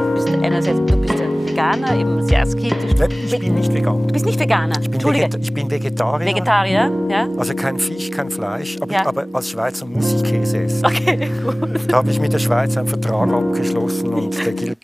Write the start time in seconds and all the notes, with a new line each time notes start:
Already playing: C#4 D#4 F4 A#4 C5 C#5
0.26 D#3 F#3 C#4, closed hi-hat
0.51 cross-stick
0.65 F#4, closed hi-hat
0.69 A#3
0.88 kick, closed hi-hat
1.08 C#4 G#4, cross-stick, closed hi-hat
1.47 closed hi-hat
1.73 closed hi-hat
1.86 A#2 G#3 C#4 A#4, closed hi-hat
2.28 kick, closed hi-hat
2.69 cross-stick, closed hi-hat
2.91 kick
3.10 open hi-hat
3.46 A#2 G#3 C#4
3.52 D#4 F4
3.56 C5
6.70 F#3 C#4
6.75 D#4 F4
6.80 A#4
9.95 A#2 G#3 C#4
10.01 D#4 F4
10.05 C5
12.02 A#2 G#3 C#4 D#4
12.06 F4 C5
13.20 F#3 C#4
13.25 D#4 F4
13.29 A#4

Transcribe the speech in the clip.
du bist einerseits, du bist ja Veganer, eben sehr asketisch. Nein, ich bin nicht Veganer. Du bist nicht Veganer? Ich bin, Veget ich bin Vegetarier. Vegetarier, ja. Also kein Fisch, kein Fleisch, aber, ja. aber, als Schweizer muss ich Käse essen. Okay, gut. Da habe ich mit der Schweiz einen Vertrag abgeschlossen und der gilt